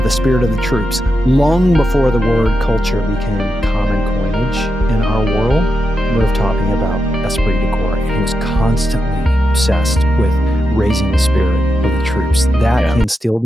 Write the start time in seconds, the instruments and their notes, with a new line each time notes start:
Already playing: 808-style bass F1, ambient pad D#3 F3 A#3 C4 F4, clean electric guitar C5
0.58 clean electric guitar A#4
1.05 808-style bass F1
1.75 808-style bass D#1, ambient pad D#3 G3 A#3 G4 D5, clean electric guitar A#4, synth keys G5
2.22 synth keys D#4, clean electric guitar C5
2.46 808-style bass D#1, clean electric guitar A#4, synth keys G5
2.93 synth keys D#4
3.16 synth keys G5
3.40 clean electric guitar D5
3.63 808-style bass D#1, synth keys D#4, clean electric guitar C5
3.86 synth keys G5
4.33 synth keys D#4, clean electric guitar A#4
4.57 synth keys G5
4.80 808-style bass D#1, synth keys G4
5.03 synth keys D#4, clean electric guitar D#5
5.27 clean electric guitar D5, synth keys G5
5.50 808-style bass D#1, clean electric guitar A#4, synth keys G5
5.97 synth keys D#4, clean electric guitar C5
6.21 808-style bass D#1, clean electric guitar A#4, synth keys G5
6.68 synth keys D#4
6.91 synth keys G5
7.14 clean electric guitar D5
7.38 808-style bass D#1, synth keys D#4, clean electric guitar C5
7.62 synth keys G5
8.08 synth keys D#4, clean electric guitar A#4
8.32 synth keys G5
8.55 808-style bass D#1, synth keys G4
8.79 synth keys D#4
9.02 synth keys G5
9.26 808-style bass C2, ambient pad C4 G4, clean electric guitar A#4, synth keys A#5
9.72 synth keys D#4, clean electric guitar C5
9.96 808-style bass C2, clean electric guitar A#4, synth keys A#5
10.43 synth keys D#4
10.66 synth keys A#5
10.90 clean electric guitar D5
11.13 808-style bass C2, synth keys D#4, clean electric guitar C5
11.36 synth keys A#5
11.83 synth keys D#4, clean electric guitar A#4
12.07 synth keys A#5
12.30 808-style bass C2, synth keys A#4
12.54 synth keys D#4, clean electric guitar D#5
12.77 clean electric guitar D5, synth keys A#5
13.00 808-style bass F1, ambient pad D#3 F3 A#3 F4, clean electric guitar A#4, synth keys A#5